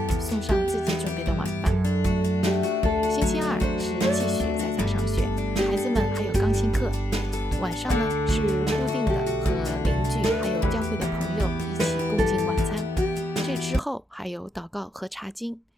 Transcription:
Already playing: G2 E3 B3 E4 G4 A4
0.09 E2 B3, kick, shaker
0.29 B3, snare, shaker
0.49 E4 G4, kick
0.68 B3, shaker
0.87 E3 B3, snare, shaker
1.06 G4, shaker
1.26 G2 B3 E4, kick
1.45 G4, shaker
1.66 F#2 A4, kick, shaker
1.85 D4, shaker
2.04 A3 F#4, kick, shaker
2.24 D4, shaker
2.43 A3 D4 G4, snare, shaker
2.63 F#4, shaker
2.83 D2 D4 A4, kick
3.03 F#4, shaker
3.21 F#3 A3, kick, shaker
3.42 D4, shaker
3.60 E2 D4 F#4 C5, kick, shaker
3.80 D4, shaker
4.00 F#2 A3 D5, snare, shaker
4.20 F#4, shaker
4.39 D2 C4 D4, shaker
4.59 D4 F#4, shaker
4.78 G1 G3 B3 A4, shaker
4.99 D4, shaker
5.17 B3 A4, kick, shaker
5.37 D4, shaker
5.56 B3 D4 G4, snare, shaker
5.76 A4, shaker
5.95 G1 D4 A4, kick, shaker
6.15 A4, shaker
6.34 G1 G3 B3 G4, kick, shaker
6.54 D4, snare, shaker
6.74 C4 A4, kick, shaker
6.93 D4, shaker
7.12 B3, snare, shaker
7.32 A4, shaker
7.51 A1 D4, kick, shaker
7.71 A4, shaker
7.89 D2 D3 D4 A4 F#5, kick, shaker
7.93 A4
8.10 D4, shaker
8.29 A3 F#4, kick
8.48 D4, shaker
8.67 A3 D4, snare, shaker
8.71 A4
8.87 F#4, shaker
9.07 B1 D4 G4 A4, kick
9.27 F#4, shaker
9.45 D3 A3 F#4, kick, shaker
9.65 D4, snare, shaker
9.85 C2 D4 F#4 A4, kick
10.05 D4, shaker
10.24 D2 A3 B4, snare, shaker
10.43 F#4, shaker
10.61 E2 E3 E4 G4 B4, kick
10.82 G4, shaker
11.01 E2 E3 G4, shaker
11.21 B3, shaker
11.40 B3 G4, kick, shaker
11.60 B3, shaker
11.79 E3 E4 B4, snare, shaker
11.99 G4, shaker
12.18 G2 B3 G4 A4, kick, shaker
12.38 G4, shaker
12.58 E2 B3, kick, shaker
12.77 B3, shaker
12.96 E4 G4, kick, shaker
13.16 B3, shaker
13.36 E3 B3, snare, shaker
13.49 F#4
13.55 G4, shaker
13.74 G2 B3 E4, kick

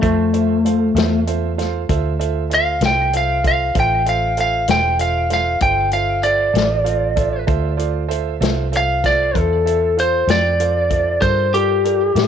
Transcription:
0.02 F2 A3 F4 A4 C5 E5, kick, closed hi-hat
0.33 F4 A4 C5 E5, closed hi-hat
0.65 F4 A4 C5 F5, closed hi-hat
0.95 E2 F4 A4 C5 E5, snare, closed hi-hat
1.27 F4 A4 C5 E5, closed hi-hat
1.58 F4 A4 C5 F5, snare, closed hi-hat
1.89 D2 F4 A4 C5 E5, kick, closed hi-hat
2.19 F4 A4 C5 E5, closed hi-hat
2.50 F4 A4 C5 E5, closed hi-hat
2.54 F5
2.81 C2 F4 A4 C5 E5, snare, closed hi-hat
2.86 G5
3.13 F4 A4 C5 E5 F5, closed hi-hat
3.43 F4 A4 C5 E5, kick, closed hi-hat
3.48 F5
3.75 A1 F4 A4 C5 E5, kick, closed hi-hat
3.80 G5
4.06 F4 A4 C5 E5 F5, closed hi-hat
4.37 F4 A4 C5 E5 F5, closed hi-hat
4.68 E1 F4 A4 C5 E5 G5, snare, closed hi-hat
4.99 F4 A4 C5 E5 F5, closed hi-hat
5.30 F4 A4 C5 E5 F5, snare, closed hi-hat
5.61 G1 F4 A4 C5 E5 G5, kick, closed hi-hat
5.91 F4 A4 C5 E5 F5, closed hi-hat
6.23 F4 A4 C5 D5 E5, closed hi-hat
6.53 A1 F4 A4 C5 E5, snare, closed hi-hat
6.84 F4 A4 C5 F5, closed hi-hat
7.16 F4 A4 C5 E5, kick, closed hi-hat
7.47 D2 F4 A4 C5 E5, kick, closed hi-hat
7.77 F4 A4 C5 D5, closed hi-hat
8.08 F4 A4 C5 E5, closed hi-hat
8.40 C2 F4 A4 C5 E5, snare, closed hi-hat
8.72 F4 A4 C5 E5, closed hi-hat
8.77 F5
9.03 F4 A4 C5 D5 E5, kick, snare, closed hi-hat
9.34 E2 F4 A4 C5 E5, kick, closed hi-hat
9.65 F4 A4 C5 E5, closed hi-hat
9.97 F4 A4 C5 F5, closed hi-hat
10.27 F2 F4 A4 C5 D5 G5, snare, closed hi-hat
10.60 F4 A4 C5 F5, closed hi-hat
10.90 F4 A4 C5 E5, kick, closed hi-hat
11.21 G2 F4 A4 A#4 C5 D5, kick, closed hi-hat
11.53 F4 G4 A4 A#4 D5, closed hi-hat
11.84 F4 A4 A#4 D5, closed hi-hat
12.15 A2 F4 A4 A#4 E5, snare, closed hi-hat

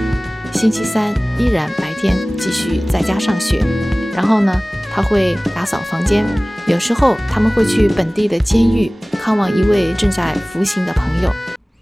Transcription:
Already playing: B1 F#4 A4
0.12 kick, snare, shaker
0.24 A1, ride, shaker
0.44 snare, high conga, shaker
0.54 G#3 B3 E4 F#4 B4 F#5, snare, hi-hat pedal, ride, shaker
0.74 E5, shaker
0.84 ride, high conga, low conga, shaker
1.06 ride, shaker
1.15 B1 D#5, kick, ride, shaker
1.36 snare, shaker
1.47 kick, ride, high conga, shaker
1.66 C#5, ride, shaker
1.78 snare, hi-hat pedal, ride, shaker
1.96 high conga, shaker
2.07 A3 B3 D#4 F#4 B4 C#5, kick, ride, low conga, shaker
2.28 D#2, shaker
2.38 B4, ride, shaker
2.57 snare, shaker
2.69 C#2, ride, shaker
2.87 kick, snare, ride, high conga, shaker
2.99 A3 B3 D#4 F#4 B4 E5, snare, hi-hat pedal, ride, shaker
3.19 D#5, shaker
3.29 ride, high conga, low conga, shaker
3.50 kick, ride, shaker
3.60 E1 G#3 B3 D#4 E4 B4 C#5, kick, ride, shaker
3.80 snare, shaker
3.92 kick, ride, high conga, shaker
4.11 B4, snare, ride, shaker
4.22 E5, snare, hi-hat pedal, ride, shaker
4.41 D#5, high conga, shaker
4.53 kick, ride, low conga, shaker
4.72 A1, ride, shaker
4.83 C#5, ride, shaker
5.02 kick, shaker
5.14 G#1, ride, shaker
5.34 B4, snare, high conga, shaker
5.44 D#5, snare, hi-hat pedal, ride, shaker
5.63 C#5, shaker
5.74 ride, high conga, low conga, shaker
5.96 shaker
6.04 G#1 G#3 B3 D4 F#4 B4, kick, ride, shaker
6.25 snare, shaker
6.37 G#4, kick, ride, high conga, shaker
6.56 snare, ride, shaker
6.67 snare, hi-hat pedal, ride, shaker
6.85 high conga, shaker
6.98 F#4, kick, ride, low conga, shaker
7.17 B1, ride, shaker
7.28 G1 B4, ride, shaker
7.47 shaker
7.58 A1 G3 B3 D4 F4 A4, ride, shaker
7.77 kick, ride, high conga, shaker
7.89 snare, hi-hat pedal, ride, shaker
8.09 shaker
8.19 ride, high conga, low conga, shaker
8.40 kick, ride, shaker
8.50 F#1 G#3 B3 E4 F#4 A4, kick, ride, shaker
8.71 shaker
8.83 high conga, shaker
9.01 snare, ride, shaker
9.12 A4, snare, hi-hat pedal, ride, shaker
9.31 high conga, shaker
9.42 G#3 B3 E4 F#4 G#4, low conga, shaker
9.63 B1, kick, ride, shaker
9.73 F#4, ride, high conga, shaker
9.93 snare, shaker
10.04 A1, kick, shaker
10.23 snare, ride, high conga, shaker
10.35 snare, hi-hat pedal, ride, shaker
10.55 shaker
10.65 G#4, low conga, shaker
10.87 ride, shaker
10.96 B1 A4, kick, ride, shaker
11.16 snare, shaker
11.27 B4, kick, high conga, shaker
11.47 snare, ride, shaker

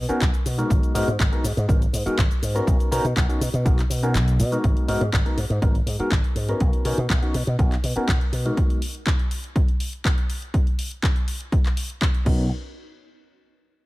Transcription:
0.09 B3 C#4 D#4 F#4 A#4, muted slap bass stroke, closed hi-hat, shaker
0.21 B1, kick, clap, closed hi-hat, shaker
0.34 closed hi-hat, shaker
0.46 B2, open hi-hat, shaker
0.58 G#3 B3 D#4 F#4 A#4, closed hi-hat, shaker
0.70 G#1, kick, closed hi-hat, shaker
0.83 closed hi-hat, shaker
0.94 G#2 G#3 B3 D#4 F#4 A#4, open hi-hat, shaker
1.08 G#2, closed hi-hat, shaker
1.20 G#1, kick, clap, closed hi-hat, shaker
1.32 G#3 B3 D#4 F#4 A#4, closed hi-hat
1.44 G#2, open hi-hat, shaker
1.57 G#2, closed hi-hat, shaker
1.68 G#1 G#3 B3 D#4 F#4 A#4, kick, closed hi-hat, shaker
1.82 closed hi-hat, shaker
1.93 G#2, open hi-hat, shaker
2.06 G#3 B3 D#4 F#4 A#4, muted slap bass stroke, closed hi-hat, shaker
2.18 G#1, kick, clap, closed hi-hat, shaker
2.31 closed hi-hat, shaker
2.42 G#2, open hi-hat, shaker
2.55 B3 C#4 D#4 F#4 A#4, closed hi-hat, shaker
2.67 B1, kick, closed hi-hat, shaker
2.80 closed hi-hat, shaker
2.91 B2 B3 C#4 D#4 F#4 A#4, open hi-hat, shaker
3.04 B2, closed hi-hat, shaker
3.17 B1, kick, clap, closed hi-hat, shaker
3.29 B3 C#4 D#4 F#4 A#4, closed hi-hat, shaker
3.41 B2, open hi-hat, shaker
3.54 B2, closed hi-hat, shaker
3.65 B1 B3 C#4 D#4 F#4 A#4, kick, closed hi-hat, shaker
3.79 clap, closed hi-hat, shaker
3.90 B2, open hi-hat, shaker
4.02 B3 C#4 D#4 F#4 A#4, closed hi-hat, shaker
4.15 B1, clap, closed hi-hat, shaker
4.28 closed hi-hat, shaker
4.39 B2, open hi-hat, shaker
4.52 G#3 B3 D#4 F#4 A#4, closed hi-hat, shaker
4.64 G#1, kick, closed hi-hat
4.77 closed hi-hat
4.88 G#2 G#3 B3 D#4 F#4 A#4, open hi-hat
5.01 G#2, closed hi-hat
5.13 G#1, kick, clap, closed hi-hat
5.25 G#3 B3 D#4 F#4 A#4, closed hi-hat
5.37 G#2, open hi-hat
5.50 G#2, closed hi-hat
5.62 G#1 G#3 B3 D#4 F#4 A#4, kick, closed hi-hat
5.75 closed hi-hat
5.86 G#2, open hi-hat
5.99 G#3 B3 D#4 F#4 A#4, muted slap bass stroke, closed hi-hat
6.11 G#1, kick, clap, closed hi-hat
6.24 closed hi-hat
6.35 G#2, open hi-hat
6.48 B3 C#4 D#4 F#4 A#4, closed hi-hat
6.60 B1, kick, closed hi-hat
6.73 closed hi-hat
6.85 B2 B3 C#4 D#4 F#4 A#4, open hi-hat
6.98 B2, closed hi-hat
7.10 B1, kick, clap, closed hi-hat
7.22 B3 C#4 D#4 F#4 A#4, closed hi-hat
7.34 B2, open hi-hat
7.47 B2, closed hi-hat
7.59 B1 B3 C#4 D#4 F#4 A#4, kick, closed hi-hat
7.72 clap, closed hi-hat
7.84 B2, open hi-hat
7.96 B3 C#4 D#4 F#4 A#4, muted slap bass stroke, closed hi-hat
8.08 B1, kick, clap, closed hi-hat
8.21 closed hi-hat
8.32 B2, open hi-hat
8.45 G#3 B3 D#4 F#4 A#4, closed hi-hat
8.57 kick, closed hi-hat
8.70 closed hi-hat
8.82 open hi-hat
8.95 closed hi-hat
9.06 kick, clap, closed hi-hat
9.19 closed hi-hat
9.31 open hi-hat
9.44 closed hi-hat
9.56 kick, closed hi-hat
9.68 closed hi-hat
9.80 open hi-hat
9.93 closed hi-hat
10.05 kick, clap, closed hi-hat
10.18 closed hi-hat
10.30 open hi-hat
10.42 closed hi-hat
10.54 kick, closed hi-hat
10.67 closed hi-hat
10.79 open hi-hat
10.91 closed hi-hat
11.03 kick, clap, closed hi-hat
11.16 closed hi-hat
11.28 open hi-hat
11.41 closed hi-hat
11.52 kick, closed hi-hat
11.65 clap, closed hi-hat
11.77 open hi-hat
11.90 closed hi-hat
12.02 kick, clap, closed hi-hat
12.14 closed hi-hat
12.25 B1 B3 C#4 D#4 F#4 A#4, kick, crash

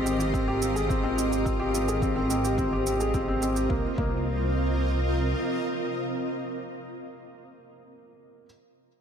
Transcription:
Already playing: G#1 C4 F4 G4 G#4 A#4 D#5
0.06 C4, shaker
0.20 G4, shaker
0.34 C4, kick, shaker
0.48 G4
0.62 C4, shaker
0.76 G#4, shaker
0.89 C4, kick, shaker
1.03 C4
1.17 C4, shaker
1.31 G4, shaker
1.45 C4, kick, shaker
1.59 G4
1.74 C4, shaker
1.88 G#4, shaker
2.02 C4, kick, shaker
2.16 C4
2.30 C4, shaker
2.45 G4, shaker
2.58 C4, kick, shaker
2.73 G4
2.87 C4, shaker
3.00 G#4, shaker
3.14 C4, kick, shaker
3.28 C4
3.42 C4, shaker
3.56 G4, shaker
3.69 C2 A#3 C4, kick
3.79 F4
3.88 A#4
3.97 C2 A#3 D#5, kick

